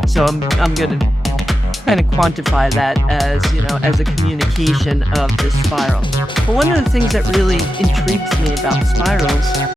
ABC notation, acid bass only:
X:1
M:4/4
L:1/16
Q:"Swing 16ths" 1/4=123
K:F#m
V:1 name="Acid bass" clef=bass
z A,, z C, F,, z F,, z A,, z C, F,, z F,, z A,, | z C, F,, z F,, z A,, z C, F,, z F,, z A,, z C, | F,, z F,, z A,, z C, F,, z F,, z A,, z C, F,, z | F,, z C, z A,, z C, F,, z C, z A,, z C, F,, z |
C, z A,, z C, F,, z C, z A,, z C, F,, z C, z |]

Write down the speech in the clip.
So I'm I'm going to kind of quantify that as, you know, as a communication of this spiral. But one of the things that really intrigues me about spirals